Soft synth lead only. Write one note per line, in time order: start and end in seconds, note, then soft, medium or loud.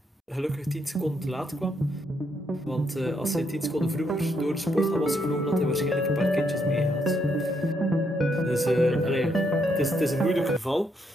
4.78 5.08 G4 medium
5.06 5.93 A4 medium
5.92 6.22 C#5 loud
6.20 7.08 D5 loud
7.06 8.22 C#5 loud
8.21 9.36 B4 loud
9.35 9.65 D5 loud
9.63 10.51 C#5 loud
10.49 10.57 B4 loud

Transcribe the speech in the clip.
gelukkig 10 seconden te laat kwam. Want uh, als hij 10 seconden vroeger door de sporthal was gevlogen, had hij waarschijnlijk een paar kindjes meegehaald. Dus uh, allee, het, is, het is een moeilijk geval.